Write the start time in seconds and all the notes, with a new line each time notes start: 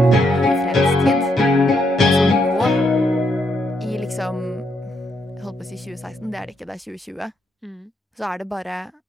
Already playing: B2 F#3 A#3 C#4 E4 F#4 C#5
0.11 F#2 C#3 F#3 A#3 C#4
0.43 F#3 A#3 C#4
0.74 F#2 C#3 F#3 A#3 C#4
1.06 F#3 A#3 C#4
1.37 C#3 F#3 A#3 C#4
1.68 F#3 A#3 C#4
1.98 F#2 C#3 F#3 A#3 C#4
2.30 F#3 A#3 C#4
2.60 B2 F#3
2.64 A#3 D#4